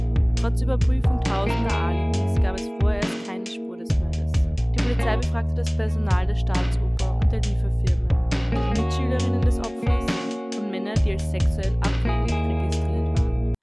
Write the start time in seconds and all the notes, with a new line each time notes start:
Already playing: A#1 A#3 E4 G#4
0.16 kick
0.37 closed hi-hat
0.81 kick, closed hi-hat
1.04 A#1, kick
1.25 snare, closed hi-hat
1.47 A#3 E4 A#4, snare
1.66 A#3 E4, closed hi-hat
1.70 D#2 G#4
2.14 F#2, closed hi-hat
2.36 kick
2.58 closed hi-hat
2.81 kick
3.02 snare, open hi-hat
3.25 closed hi-hat
3.46 closed hi-hat
3.90 D#2, kick, closed hi-hat
4.13 closed hi-hat
4.34 kick, closed hi-hat
4.58 A#1, closed hi-hat
4.78 snare, closed hi-hat
4.99 A#3 C#4 F#4
5.23 D#2, closed hi-hat
5.67 closed hi-hat
6.10 A#1, kick, closed hi-hat
6.55 snare, closed hi-hat
6.99 A#1, closed hi-hat
7.22 kick
7.43 closed hi-hat
7.87 kick, closed hi-hat
8.10 A#1, kick
8.31 snare, closed hi-hat
8.52 A#3 C#4 G#4, snare
8.71 A#3 C#4
8.75 D#2 F#4, closed hi-hat
9.20 F#2, closed hi-hat
9.43 kick
9.64 closed hi-hat
9.83 A#3 C#4
9.87 F#4, kick
10.08 snare, open hi-hat
10.31 closed hi-hat
10.52 closed hi-hat
10.96 D#2, kick, closed hi-hat
11.19 closed hi-hat
11.40 kick, closed hi-hat
11.63 A#1, closed hi-hat
11.84 snare, closed hi-hat
12.05 A#3 E4 G#4
12.25 A#3 E4, closed hi-hat
12.29 D#2 G#4
12.72 closed hi-hat
13.17 A#1, kick, closed hi-hat